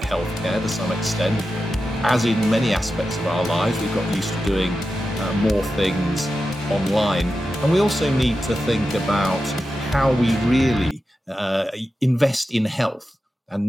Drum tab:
RD |x-x-x-x-x-x-x-x-|x-x-x-x-x-x-x-x-|x-x-x-x-x-x-x-x-|x-x-x-x-x-x-----|
SD |--------o-----o-|--------o-----o-|--------o-----o-|--------o---o---|
T1 |----------------|----------------|----------------|-------------o--|
T2 |----------------|----------------|----------------|--------------o-|
FT |----------------|----------------|----------------|---------------o|
BD |o---------o-----|o---------o-----|o---------o-----|o---------o-----|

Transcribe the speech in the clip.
healthcare to some extent. As in many aspects of our lives, we've got used to doing uh, more things online. And we also need to think about how we really uh, invest in health and